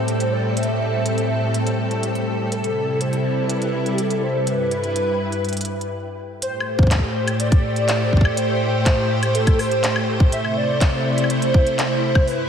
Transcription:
Already playing: string machine A2 G3 C4 A4, soft synth lead C5, synth texture G5
0.08 closed hi-hat
0.20 closed hi-hat
0.32 soft synth lead D5
0.57 soft synth lead E5, closed hi-hat
0.63 closed hi-hat
1.06 closed hi-hat
1.18 closed hi-hat
1.54 closed hi-hat
1.67 closed hi-hat
1.91 closed hi-hat
2.03 closed hi-hat
2.15 closed hi-hat
2.52 string machine C3 G3 E4, soft synth lead A4, closed hi-hat
2.64 closed hi-hat
3.01 soft synth lead C5, closed hi-hat
3.13 closed hi-hat
3.49 soft synth lead B4, closed hi-hat
3.62 closed hi-hat
3.86 soft synth lead A4, closed hi-hat
3.93 soft synth lead G4
3.98 soft synth lead A4, closed hi-hat
4.10 closed hi-hat
4.23 soft synth lead C5
4.47 string machine G2 E4 B4, soft synth lead B4, closed hi-hat
4.71 closed hi-hat
4.84 closed hi-hat
4.96 closed hi-hat
5.32 closed hi-hat
5.45 closed hi-hat
5.49 closed hi-hat
5.53 closed hi-hat
5.57 closed hi-hat
5.61 closed hi-hat
5.65 closed hi-hat
5.81 closed hi-hat
6.42 string machine A2 A3 G4 C5, soft synth lead C5, closed hi-hat
6.60 high woodblock
6.79 kick
6.83 kick
6.87 kick
6.91 kick, clap, closed hi-hat
6.95 kick
6.99 kick
7.15 soft synth lead C5
7.28 closed hi-hat, high woodblock
7.40 soft synth lead D5, closed hi-hat
7.52 kick, closed hi-hat
7.76 closed hi-hat
7.88 clap, closed hi-hat
8.13 kick
8.17 kick
8.21 kick
8.25 high woodblock
8.37 soft synth lead C5, closed hi-hat
8.86 kick, clap, closed hi-hat
9.23 closed hi-hat, high woodblock
9.35 soft synth lead A4, closed hi-hat
9.47 kick, closed hi-hat, high woodblock
9.59 soft synth lead C5, open hi-hat, high woodblock
9.71 closed hi-hat
9.84 clap, closed hi-hat
9.96 high woodblock
10.20 kick
10.32 string machine C3 A3 E4, soft synth lead E5, closed hi-hat
10.45 high woodblock
10.57 soft synth lead D5
10.81 kick, clap, closed hi-hat
11.18 closed hi-hat
11.24 high woodblock
11.30 soft synth lead C5, closed hi-hat
11.42 closed hi-hat
11.54 kick
11.67 closed hi-hat
11.79 clap, closed hi-hat
12.15 kick, high woodblock
12.27 string machine G2 G3 B4, soft synth lead B4, open hi-hat

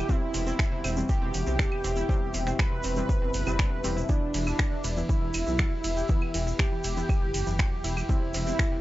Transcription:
Already playing: synth drone E2 B2, ambient pad E4 G4, analog synth lead G4, digital synth lead G5
0.09 synth pluck C3 C4, synth stab C3 G3 C4, analog synth lead E4, ambient pad E5 G5, digital synth lead E5, kick, shaker
0.34 detuned saw bass E1, synth pluck C3 C4, open hi-hat, shaker
0.47 synth pluck C4 C5, shaker
0.59 finger snap, kick, shaker
0.72 synth pluck C3 C4
0.84 detuned saw bass E1, synth pluck C4 C5, open hi-hat, claves, shaker
0.96 synth stab C3 G3 C4, shaker
1.09 synth pluck C3 C4, analog synth lead G4, digital synth lead G5, kick, shaker
1.22 detuned saw bass E1, synth pluck C3 C4
1.34 detuned saw bass E1, open hi-hat, shaker
1.47 detuned saw bass B1, synth pluck C3 C4, shaker
1.59 synth pluck D3 D4, finger snap, kick, shaker
1.72 claves
1.84 detuned saw bass E1, synth pluck C4 C5, open hi-hat, shaker
1.96 synth pluck E4 E5, shaker
2.09 synth pluck C3 C4, synth stab C3 G3 C4, ambient pad A5, kick, shaker
2.34 detuned saw bass E1, synth pluck C3 C4, open hi-hat, shaker
2.47 synth pluck C4 C5, finger snap, shaker
2.59 analog synth lead B4, digital synth lead B5, finger snap, kick, claves, shaker
2.72 synth pluck C3 C4
2.83 detuned saw bass E1, synth pluck C4 C5, open hi-hat, shaker
2.96 synth stab C3 G3 C4, shaker
3.09 synth pluck C3 C4, kick, shaker
3.22 detuned saw bass F#1, synth pluck C3 C4
3.34 detuned saw bass F#1, open hi-hat, shaker
3.47 detuned saw bass F#1, synth pluck C3 C4, synth stab C3 G3 C4, claves, shaker
3.59 synth pluck D3 D4, finger snap, kick, shaker
3.84 detuned saw bass E1, synth stab C3 G3 C4, synth pluck C4 C5, open hi-hat, shaker
3.97 synth pluck E4 E5, shaker
4.09 synth drone E2, synth stab E3 B3 E4, synth pluck E3 E4, analog synth lead D4, ambient pad G4 B4 G5, digital synth lead D5, kick, shaker
4.34 detuned saw bass E1, synth pluck E3 E4, open hi-hat, ride, shaker
4.47 synth pluck E4 E5, claves, shaker
4.59 finger snap, kick, shaker
4.72 synth pluck E3 E4
4.84 detuned saw bass E1, synth pluck E4 E5, open hi-hat, ride, shaker
4.97 synth stab E3 B3 E4, shaker
5.09 synth pluck E3 E4, analog synth lead E4, digital synth lead E5, kick, shaker
5.22 detuned saw bass E1, synth pluck E3 E4
5.34 detuned saw bass E1, open hi-hat, ride, claves, shaker
5.47 detuned saw bass B1, synth pluck E3 E4, shaker
5.58 synth pluck F#3 F#4, finger snap, kick, shaker
5.84 detuned saw bass E1, synth pluck E4 E5, open hi-hat, ride, shaker
5.97 synth pluck G4 G5, shaker
6.08 synth pluck E3 E4, synth stab E3 B3 E4, kick, shaker
6.22 claves
6.34 detuned saw bass E1, synth pluck E3 E4, open hi-hat, ride, shaker
6.47 synth pluck E4 E5, shaker
6.59 analog synth lead G4, digital synth lead G5, finger snap, kick, shaker
6.72 synth pluck E3 E4
6.84 detuned saw bass E1, synth pluck E4 E5, open hi-hat, ride, shaker
6.97 synth stab E3 B3 E4, shaker
7.09 synth pluck E3 E4, kick, claves, shaker
7.22 detuned saw bass F#1, synth pluck E3 E4
7.34 detuned saw bass F#1, open hi-hat, ride, shaker
7.47 detuned saw bass F#1, synth pluck E3 E4, shaker
7.59 synth pluck F#3 F#4, finger snap, kick, shaker
7.84 detuned saw bass E1, synth pluck E4 E5, open hi-hat, ride, shaker
7.97 synth pluck G4 G5, claves, shaker
8.09 synth stab C3 G3 C4, synth pluck C3 C4, ambient pad E4 C5, analog synth lead E4, digital synth lead E5, kick, shaker
8.34 detuned saw bass E1, synth pluck C3 C4, open hi-hat, ride, shaker
8.47 synth pluck C4 C5, shaker
8.59 finger snap, kick, shaker
8.72 synth pluck C3 C4

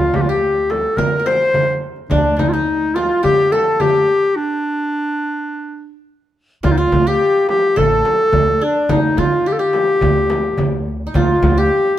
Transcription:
Already playing: upright bass D2, clarinet F4, qanun F4 A#4
0.14 clarinet G4, frame drum, darbuka dum
0.21 clarinet F4
0.29 qanun G4, clarinet G4
0.70 clarinet A4, darbuka tek, frame drum
0.97 upright bass D3, clarinet A#4, qanun A#4, darbuka dum, frame drum
1.19 qanun A#4
1.26 qanun C5, clarinet C5, darbuka tek, frame drum
1.54 darbuka dum, frame drum
1.96 darbuka ka
2.10 upright bass D2, clarinet D4, qanun D4, darbuka dum, frame drum
2.37 qanun D4 D#4, clarinet D#4, frame drum, darbuka dum
2.49 clarinet F4
2.53 clarinet D#4, qanun D#4
2.95 clarinet F4, qanun F4, darbuka tek, frame drum
3.23 upright bass D3, qanun G4, clarinet G4, frame drum, darbuka dum
3.52 clarinet A4, qanun A4, darbuka tek, frame drum
3.80 qanun G4, clarinet G4, darbuka dum, frame drum
4.36 clarinet D4
6.63 upright bass D2, qanun F4, clarinet F4, frame drum, darbuka dum
6.72 clarinet D#4
6.78 qanun F4, clarinet F4
6.92 upright bass D2, darbuka dum, frame drum
7.07 qanun G4, clarinet G4
7.49 clarinet G4, darbuka tek, frame drum
7.76 upright bass A1, qanun A4, clarinet A4, darbuka dum, frame drum
8.05 darbuka tek, frame drum
8.32 upright bass D2, darbuka dum, frame drum
8.61 qanun D4, clarinet D4
8.89 upright bass D2, qanun D#4, clarinet D#4, frame drum, darbuka dum
9.17 upright bass D3, qanun F4, clarinet F4, frame drum, darbuka dum
9.46 qanun G4, clarinet G4, darbuka ka
9.53 clarinet A4
9.59 qanun G4, clarinet G4
9.73 darbuka tek, frame drum
10.01 upright bass D2, darbuka dum, frame drum
10.30 darbuka tek, frame drum
10.57 upright bass D2, darbuka dum, frame drum
10.73 darbuka ka
10.87 darbuka ka
11.07 qanun D#4
11.14 upright bass D2, qanun F4, clarinet F4, darbuka dum, frame drum
11.42 upright bass D2, darbuka dum, frame drum
11.58 qanun G4, clarinet G4

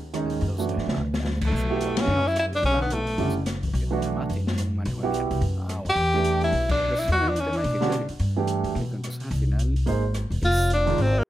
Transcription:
Already playing: upright bass D#2
0.13 grand piano D#3 G#3 C#4 D#4, cross-stick, closed hi-hat
0.30 open hi-hat
0.41 upright bass F#2, open hi-hat
0.58 grand piano E3 A3 D4 F#4
0.69 closed hi-hat
0.77 upright bass A#2, snare
0.87 upright bass C#3, snare
0.97 upright bass D2
1.14 snare
1.25 snare
1.41 kick, crash
1.47 tenor saxophone A3
1.52 upright bass B1
1.70 grand piano B3 E4 F#4 G4
1.81 closed hi-hat
1.97 tenor saxophone C#4, snare, ride
2.07 upright bass F#2
2.27 tenor saxophone E4
2.36 tenor saxophone E4, cross-stick, closed hi-hat
2.53 tenor saxophone D4, open hi-hat
2.63 upright bass B1, tenor saxophone C#4, open hi-hat
2.82 tenor saxophone B3
2.90 tenor saxophone A3, closed hi-hat
3.07 open hi-hat
3.18 upright bass F#1, grand piano D3 G3 C#4 E4, open hi-hat
3.46 cross-stick, snare, closed hi-hat
3.63 kick, open hi-hat
3.73 upright bass B1, open hi-hat
3.91 grand piano E3 A3 D4 F#4
4.02 closed hi-hat
4.29 upright bass F#2, open hi-hat
4.47 snare
4.58 cross-stick, closed hi-hat
4.85 upright bass B1, open hi-hat
5.03 grand piano B3 E4 F#4 G4
5.14 closed hi-hat
5.31 upright bass C2, open hi-hat
5.41 upright bass F#2, open hi-hat
5.69 cross-stick, closed hi-hat
5.85 upright bass F#2, open hi-hat
5.89 tenor saxophone G4
5.96 upright bass E2, open hi-hat
6.14 grand piano E3 A3 D4 G4
6.24 closed hi-hat
6.41 tenor saxophone E4, open hi-hat
6.53 upright bass B1, open hi-hat
6.69 tenor saxophone D4, kick, crash
6.97 tenor saxophone E4, open hi-hat
7.08 upright bass E2, open hi-hat
7.12 tenor saxophone F#4
7.29 tenor saxophone D4
7.36 tenor saxophone C#4, closed hi-hat
7.53 tenor saxophone D4, open hi-hat
7.64 upright bass B2, open hi-hat
7.81 grand piano D3 G3 C#4 F#4, snare
7.92 cross-stick, closed hi-hat
8.09 muted upright bass stroke, open hi-hat
8.19 upright bass G2, open hi-hat
8.37 grand piano E3 A3 D4 G4
8.47 closed hi-hat
8.64 upright bass F#2, open hi-hat
8.75 upright bass B2, open hi-hat
9.04 cross-stick, closed hi-hat
9.20 open hi-hat
9.31 upright bass C2, open hi-hat
9.59 closed hi-hat
9.76 open hi-hat
9.86 upright bass G#1, grand piano A#3 D#4 G#4 C5, open hi-hat
10.14 cross-stick, closed hi-hat
10.30 upright bass E1, open hi-hat
10.42 upright bass F1, tenor saxophone F4, open hi-hat
10.70 tenor saxophone D4, closed hi-hat
10.86 grand piano D#3 G#3 D4 F4, open hi-hat
10.98 upright bass G#1, tenor saxophone C4, open hi-hat
11.19 tenor saxophone A#3

